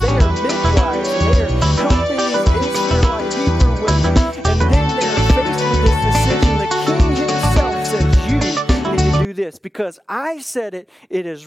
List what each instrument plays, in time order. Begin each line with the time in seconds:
Already playing: string machine D3 A4 F#5 C#6
0.08 picked electric bass A1, grand piano E3 G3 B3 D4 G4, clean electric guitar C#4, cross-stick, closed hi-hat, maracas
0.20 picked electric bass E2, clean electric guitar E4, string machine E4 B4 G5, violin section B4, kick, closed hi-hat, maracas
0.36 closed hi-hat, maracas
0.49 grand piano E3 G3 B3 D4 G4, cross-stick, open hi-hat, maracas
0.64 picked electric bass E1, clean electric guitar E4, maracas
0.77 clean electric guitar E4, kick, cross-stick, snare, closed hi-hat, maracas
0.93 grand piano E3 G3 B3 D4 G4, maracas
1.05 violin section C#5, open hi-hat, maracas
1.20 picked electric bass E2, closed hi-hat, maracas
1.33 grand piano E3 G3 B3 D4 G4, kick, closed hi-hat, maracas
1.49 picked electric bass B1, maracas
1.61 picked electric bass D2, clean electric guitar E4, open hi-hat, maracas
1.76 grand piano E3 G3 B3 D4 G4, clean electric guitar E4, muted picked electric bass stroke, closed hi-hat, maracas
1.90 picked electric bass E2, clean electric guitar E4, violin section D5, kick, snare, closed hi-hat, maracas
2.06 maracas
2.18 clean electric guitar G4, open hi-hat, maracas
2.34 grand piano E3 G3 B3 D4 G4, clean electric guitar B4, closed hi-hat, maracas
2.46 picked electric bass E2, clean electric guitar E4, violin section B4, kick, closed hi-hat, maracas
2.61 snare, closed hi-hat, maracas
2.75 grand piano E3 G3 B3 D4 G4, cross-stick, open hi-hat, maracas
2.91 picked electric bass E1, clean electric guitar E4, maracas
3.03 clean electric guitar E4, violin section B4, kick, cross-stick, snare, closed hi-hat, maracas
3.19 grand piano E3 G3 B3 D4 G4, maracas
3.31 open hi-hat, maracas
3.46 picked electric bass E2, closed hi-hat, maracas
3.60 picked electric bass B1, grand piano E3 G3 B3 D4 G4, kick, closed hi-hat, maracas
3.76 maracas
3.88 picked electric bass D2, clean electric guitar E4, open hi-hat, maracas
4.03 picked electric bass E2, grand piano E3 G3 B3 D4 G4, clean electric guitar E4, closed hi-hat, maracas
4.16 clean electric guitar E4, kick, snare, closed hi-hat, maracas
4.33 maracas
4.45 picked electric bass E1, clean electric guitar G4, open hi-hat, maracas
4.60 picked electric bass E2, grand piano D3 F#3 A3 C#4 F#4, clean electric guitar B4, closed hi-hat, maracas
4.73 picked electric bass D2, string machine D3 A4 F#5 C#6, clean electric guitar D4, violin section A4, kick, closed hi-hat, maracas
4.89 closed hi-hat, maracas
5.01 grand piano D3 F#3 A3 F#4 C#5, cross-stick, open hi-hat, maracas
5.17 picked electric bass A1, clean electric guitar D4, maracas
5.29 clean electric guitar D4, kick, cross-stick, snare, closed hi-hat, maracas
5.45 grand piano D3 F#3 A3 F#4 C#5, maracas
5.58 violin section B4, open hi-hat, maracas
5.73 picked electric bass D2, closed hi-hat, maracas
5.86 grand piano D3 F#3 A3 F#4 C#5, violin section A4, kick, closed hi-hat, maracas
6.02 picked electric bass A1, maracas
6.15 picked electric bass A1, clean electric guitar D4, open hi-hat, maracas
6.30 grand piano D3 F#3 A3 C#4 F#4, clean electric guitar D4, muted picked electric bass stroke, closed hi-hat, maracas
6.43 picked electric bass D2, clean electric guitar D4, kick, snare, closed hi-hat, maracas
6.59 maracas
6.71 clean electric guitar F#4, violin section F#4, open hi-hat, maracas
6.87 grand piano D3 F#3 A3 F#4 C#5, clean electric guitar A4, closed hi-hat, maracas
6.99 picked electric bass D2, clean electric guitar D4, kick, closed hi-hat, maracas
7.15 snare, closed hi-hat, maracas
7.28 grand piano D3 F#3 A3 F#4 C#5, cross-stick, open hi-hat, maracas
7.43 picked electric bass A1, clean electric guitar D4, closed hi-hat, maracas
7.56 clean electric guitar D4, kick, cross-stick, snare, closed hi-hat, maracas
7.72 grand piano D3 F#3 A3 F#4 C#5, maracas
7.85 open hi-hat, maracas
8.00 picked electric bass D2, closed hi-hat, maracas
8.13 grand piano D3 F#3 A3 F#4 C#5, kick, closed hi-hat, maracas
8.29 picked electric bass A1, closed hi-hat, maracas
8.41 clean electric guitar D4, open hi-hat, maracas
8.57 clean electric guitar D5, closed hi-hat, maracas
8.69 grand piano D3 F#3 A3 C#4 A4, clean electric guitar D5, kick, snare, closed hi-hat, maracas
8.84 grand piano D3 F#3 A3 F#4, clean electric guitar E4, maracas
8.98 picked electric bass D2, clean electric guitar F#4, open hi-hat, maracas
9.13 picked electric bass D2, clean electric guitar D5, cross-stick, closed hi-hat, maracas